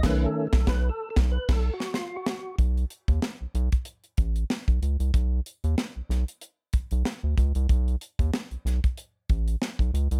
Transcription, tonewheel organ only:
0.04 D#3 A3 C#4 B4
0.26 A4
0.47 A4
0.68 B4
0.89 A4
1.10 A4
1.32 B4
1.52 A4
1.74 F#4
1.95 F4
2.16 F#4

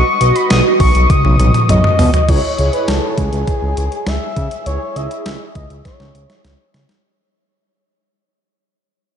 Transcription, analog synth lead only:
Already playing: C#6
0.35 B5
0.50 D#6
0.80 C#6
1.10 D#6
1.70 D#5
2.29 C#5
2.73 B4
2.88 A4
3.18 G#4
4.07 E5
4.67 C#5
4.96 E5
5.26 E5
5.55 D#5
5.85 C#5

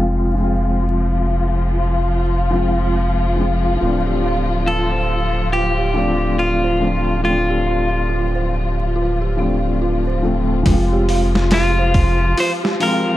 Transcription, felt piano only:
Already playing: F3 G#3 C4
0.00 F4
0.34 F3 G#3
0.41 C4 F4
2.51 F3 G#3 C4
2.55 F4
3.36 F3 G#3 C4
3.41 F4
3.76 F3 A3
3.83 C4 D4
5.94 F3 A3 C4
5.98 D4
6.80 F3 A3 C4
6.84 D4
7.20 F3 A3
7.26 C4 D4
9.37 F3 A3 C4
9.41 D4
10.22 F3 A3 C4
10.63 F3 G#3
10.70 C4 F4
12.80 F3 G#3 C4
12.84 F4

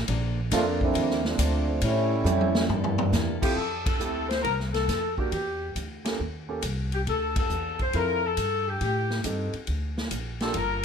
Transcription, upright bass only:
0.08 A#1
0.52 F2
0.95 D#2
1.39 D2
1.82 A2
2.24 F2
2.69 G2
3.12 E2
3.56 F2
3.99 D2
4.44 C2
4.88 F2
5.32 E2
5.76 D2
6.20 D#2
6.63 C2
7.07 D2
7.50 E2
7.94 F2
8.37 G2
8.81 A2
9.24 G2
9.53 muted upright bass stroke
9.68 D2
10.11 A#1
10.55 G1

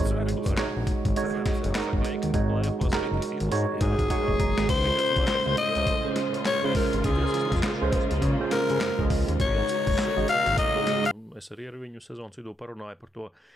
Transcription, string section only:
4.69 F4
7.04 A#3
9.40 C#3 G#3 D#4 F#4

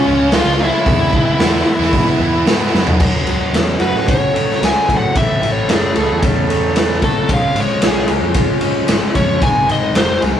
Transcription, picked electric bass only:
0.07 C#2
0.45 C#2
0.86 E2
1.38 E2
1.79 E2
2.19 E2
2.46 G#2
2.74 F#2
3.00 F#2
3.24 C#2
3.52 E2
3.80 F#2
3.94 A2
4.62 C#2
4.89 A2
5.16 A1
5.43 A1
5.70 F#1
5.97 C#2
6.10 E2
7.29 C#2
7.55 G#1
7.82 B1
8.09 C#2
8.22 F2
8.89 G#1
9.16 F2
9.41 G#1
9.68 G#1
9.94 F1
10.22 C2
10.36 D#2

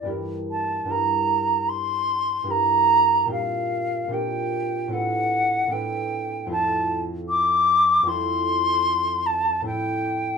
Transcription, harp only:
Already playing: F#4 A4
0.03 G2 D4 E4
0.07 G4 A#4
0.85 G2 D4 E4
0.89 G4 A#4
2.44 G2 D4 E4
2.48 G4 A#4
3.25 A#2 C4 D4
3.30 G4 A#4
4.08 A#2 C4 D4
4.12 G4 A#4
4.88 A2 C4 D4
4.92 A4 B4
5.67 A2 C4 D4
5.71 A4 B4
6.46 F2 C4 E4
6.51 A4 C5
8.03 F2 C4 E4
8.07 A4 C5
9.62 A2 C4 E4 A4
9.68 C5

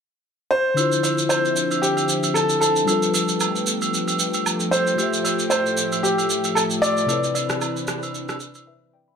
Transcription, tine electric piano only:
0.74 D3 D4 E4
0.80 F4 C5
2.85 G3 D4 F4
2.90 A4 B4
4.95 A3 F4 G4
5.01 C5 E5
7.06 C3 C4 E4
7.11 B4 C#5
7.20 D5
8.67 B4 E5
8.93 D5 G5
9.08 E5 B5

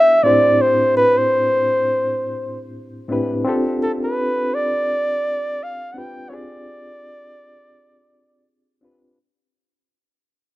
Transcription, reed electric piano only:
0.23 A2 C4 D4 E4 G4 C5
3.08 A2 C4 D4 E4 G4
3.12 B4
3.45 C4 D4 F4 G4
3.49 A4
5.94 C4 D4 F4 G4 B4
6.30 C4 D4 F4 G4 G#4
8.81 C4 D4 F4 G4 B4

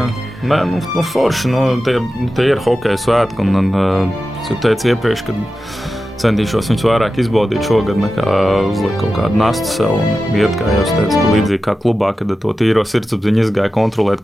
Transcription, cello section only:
Already playing: G#2
0.37 A2
1.24 G2
2.12 F2
3.01 A2
3.89 D3
4.79 A#2
5.70 C3
6.16 E3
6.40 F3
6.62 E3
6.86 D3
7.09 C3
7.32 A#2
7.55 D2
7.76 C2
7.98 A2
8.21 G2
8.44 F2
8.77 A2
8.89 G2
9.11 F2
9.33 E2
9.66 D2
9.78 E2
10.43 F2
10.65 D2
10.87 E2
11.09 F2

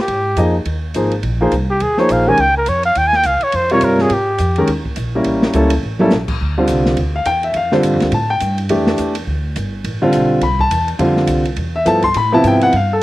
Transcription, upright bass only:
0.08 G#2
0.36 F2
0.66 D#2
0.94 G#1
1.23 A#1
1.52 C2
1.81 D#2
2.10 A#1
2.39 C#2
2.68 F2
2.96 D#2
3.25 C#2
3.42 muted upright bass stroke
3.53 F2
3.82 G2
4.10 G#2
4.39 F2
4.68 D#2
4.97 A#1
5.25 A1
5.54 C#2
5.83 A1
6.12 A#1
6.41 D2
6.69 C2
6.97 D2
7.26 E2
7.55 F2
7.83 G2
7.93 F2
8.03 D2
8.12 A2
8.42 G2
8.70 F2
8.99 E2
9.27 D2
9.56 G1
9.84 A1
10.13 B1
10.42 C2
10.70 E2
10.99 F2
11.28 C2
11.57 E2
11.86 G2
12.16 A2
12.44 G#2
12.73 G2

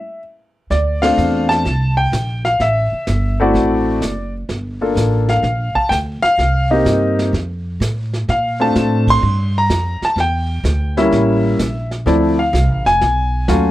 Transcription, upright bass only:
0.70 D2
1.18 E2
1.65 C2
2.12 A#1
2.60 A1
2.92 muted upright bass stroke
3.07 G1
3.54 A1
4.01 F#1
4.49 G1
4.95 A1
5.43 A#1
5.75 muted upright bass stroke
5.90 D2
6.22 muted upright bass stroke
6.38 C2
6.85 G2
7.33 F2
7.80 A2
8.28 A#2
8.75 A2
9.23 G2
9.69 F2
10.02 muted upright bass stroke
10.16 E2
10.64 D2
11.11 A1
11.59 A#1
12.06 D2
12.53 C2
12.69 A1
12.85 F1
13.02 B1
13.49 D#2

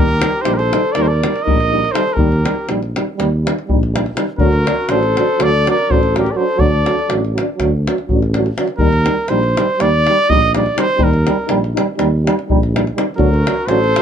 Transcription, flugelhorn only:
Already playing: G4
0.44 G4
0.54 G4
0.59 A4
0.95 A#4
1.06 A4
1.11 A#4
1.43 A#4
1.95 A4
2.16 G4
4.41 F#4
4.92 A4
5.44 A4
5.70 A#4
5.94 A4
6.19 G4
6.33 A#4
6.41 A4
6.62 A4
13.16 F#4
13.71 A4

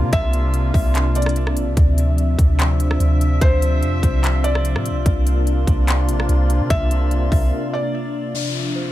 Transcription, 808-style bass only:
0.02 C3
0.13 C2
0.74 C2
1.56 A#1
1.67 C2
1.77 D2
2.39 D2
3.00 D2
3.42 D2
3.82 F2
4.03 C2
4.75 A2
4.91 C2
5.06 C2
5.67 C2
6.08 A#1
6.29 C2
6.60 C3
6.70 C2
7.32 C2

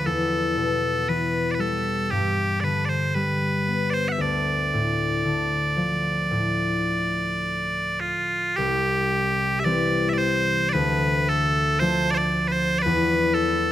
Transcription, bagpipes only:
0.06 A4
1.09 B4
1.51 B4 D5
1.60 A4
2.11 G4
2.60 B4 D5
2.85 C5 D5
3.15 B4
3.90 C5 D5
4.08 E5 F#5
4.21 D5
8.00 F4
8.56 G4
9.60 E5
9.64 D5
10.09 E5
10.13 D5
10.18 C5
10.69 B4 D5
11.29 A4
11.79 C5
12.11 C5 D5
12.16 D5
12.48 B4
12.52 C5
12.79 B4 D5
13.34 A4

